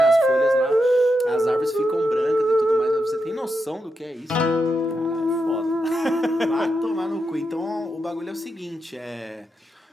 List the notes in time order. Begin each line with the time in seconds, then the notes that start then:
Already playing: E3 E5
0.22 C5
0.69 B4
1.21 A#4
1.38 A4
1.73 G#4
1.87 A4
4.30 E3
4.35 B3
4.40 E4